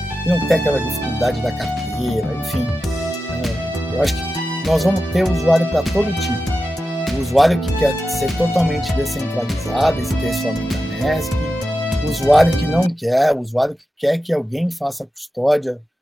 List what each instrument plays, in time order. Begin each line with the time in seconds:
Already playing: grand piano G3 E4 F#4, violin section G5
0.11 picked electric bass G1, violin section A5
0.41 picked electric bass D2, grand piano A2 A3 D4 F#4
0.70 picked electric bass D2, grand piano A3 D4 E4
0.85 grand piano F#3 A3 D4
1.02 picked electric bass D2, violin section G5
1.32 picked electric bass D2, violin section F#5
1.63 picked electric bass D2, snare
1.78 snare
1.93 picked electric bass D2
2.08 high tom
2.23 picked electric bass D2, violin section D5, mid tom
2.53 picked electric bass D2, floor tom
2.69 floor tom
2.83 picked electric bass E2, grand piano B2 B3 E4 G4, string section E3 B3 G4, violin section E5, kick, closed hi-hat, crash
3.14 closed hi-hat
3.29 picked electric bass E2
3.44 picked electric bass E2, violin section E5, kick, snare, closed hi-hat
3.73 picked electric bass E2, grand piano B3 E4 G4, closed hi-hat, floor tom
3.90 floor tom
4.04 picked electric bass E2, violin section G5, kick, closed hi-hat
4.35 picked electric bass E3, violin section B5, closed hi-hat
4.65 picked electric bass E2, violin section D5, kick, snare, closed hi-hat
4.79 grand piano B3 E4 G4, closed hi-hat
4.96 picked electric bass E2, closed hi-hat, floor tom
5.11 floor tom
5.26 picked electric bass E2, grand piano B2 B3 E4 G4, violin section E5, kick, closed hi-hat
5.56 closed hi-hat
5.72 picked electric bass E2
5.86 picked electric bass E2, violin section E5, kick, snare, closed hi-hat
6.03 violin section G5
6.16 picked electric bass E2, grand piano B3 E4 G4, closed hi-hat, floor tom
6.32 floor tom
6.47 picked electric bass E2, violin section F#5, kick, closed hi-hat
6.64 violin section E5
6.77 picked electric bass E3, violin section E5, closed hi-hat
7.07 picked electric bass E2, kick, snare, closed hi-hat
7.23 closed hi-hat
7.38 picked electric bass E2, closed hi-hat, floor tom
7.52 grand piano B3 E4 A4, floor tom
7.67 picked electric bass A1, grand piano A2 E3 B3 E4 A4, string section A3 C4 E4, violin section A5, kick, closed hi-hat
7.74 grand piano C4
7.98 violin section F#5, closed hi-hat
8.13 picked electric bass A1
8.29 picked electric bass A1, kick, snare, closed hi-hat
8.59 picked electric bass A1, grand piano C4 E4 A4, closed hi-hat, floor tom
8.74 floor tom
8.89 picked electric bass A1, violin section E5, kick, closed hi-hat
9.19 picked electric bass A2, violin section D5, closed hi-hat
9.50 picked electric bass A1, violin section D5, kick, snare, closed hi-hat
9.59 violin section C5
9.64 grand piano C4 E4 A4, violin section D5, closed hi-hat
9.80 picked electric bass A1, closed hi-hat, floor tom
9.96 floor tom
10.10 picked electric bass A1, grand piano A2 E3 C4 E4 A4, violin section E5, kick, closed hi-hat
10.41 closed hi-hat
10.56 picked electric bass A1, closed hi-hat
10.71 picked electric bass A1, violin section E5, kick, snare, closed hi-hat
11.01 picked electric bass A1, grand piano C4 E4 C5, violin section C5, closed hi-hat, floor tom
11.16 floor tom
11.31 picked electric bass A1, kick, closed hi-hat
11.61 picked electric bass A2, violin section E5, closed hi-hat
11.92 picked electric bass A1, kick, snare, closed hi-hat
12.07 closed hi-hat, high tom
12.22 picked electric bass A1, violin section G5, closed hi-hat, mid tom
12.37 grand piano C4 E4 C5, floor tom
12.52 picked electric bass B1, grand piano B2 B3 D4 G4 B4, string section G3 B3 D4, kick, closed hi-hat
12.82 violin section G5, closed hi-hat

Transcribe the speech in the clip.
que não tem aquela dificuldade da carteira, enfim. É, eu acho que nós vamos ter usuário para todo tipo. O usuário que quer ser totalmente descentralizado e ter sua MetaMask, o usuário que não quer, o usuário que quer que alguém faça a custódia